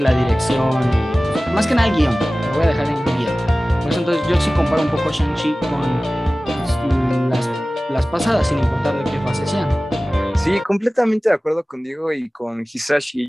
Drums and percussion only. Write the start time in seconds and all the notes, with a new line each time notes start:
0.07 kick, closed hi-hat
0.29 kick, closed hi-hat
0.39 closed hi-hat
0.49 snare, closed hi-hat
0.71 closed hi-hat
0.82 closed hi-hat
0.92 kick, closed hi-hat
1.14 kick, closed hi-hat
1.24 closed hi-hat
1.35 snare, closed hi-hat
1.57 closed hi-hat
1.68 closed hi-hat
1.78 kick, closed hi-hat
2.00 kick, closed hi-hat
2.11 closed hi-hat
2.21 snare, closed hi-hat
2.42 closed hi-hat
2.53 closed hi-hat
2.63 kick, closed hi-hat
2.85 closed hi-hat
2.96 closed hi-hat
3.06 snare, closed hi-hat
3.27 closed hi-hat
3.38 closed hi-hat
3.49 kick, closed hi-hat
3.70 kick, closed hi-hat
3.81 closed hi-hat
3.91 snare, closed hi-hat
4.13 closed hi-hat
4.23 closed hi-hat
4.34 kick, closed hi-hat
4.45 snare
4.55 kick, closed hi-hat
4.66 closed hi-hat
4.77 snare, closed hi-hat
4.98 closed hi-hat
5.08 closed hi-hat
5.19 kick, closed hi-hat
5.41 closed hi-hat
5.62 snare, closed hi-hat
5.83 closed hi-hat
6.04 closed hi-hat
6.26 kick, closed hi-hat
6.48 snare, closed hi-hat
6.69 kick, closed hi-hat
6.91 kick, closed hi-hat
7.13 closed hi-hat
7.33 snare, closed hi-hat
7.55 closed hi-hat
7.77 closed hi-hat
7.98 kick, closed hi-hat
8.20 snare, closed hi-hat
8.41 kick, closed hi-hat
8.63 kick, closed hi-hat
8.85 closed hi-hat
9.06 snare, closed hi-hat
9.27 closed hi-hat
9.48 closed hi-hat
9.70 kick, closed hi-hat
9.92 snare, closed hi-hat
10.13 kick, closed hi-hat
10.35 kick, closed hi-hat
10.56 closed hi-hat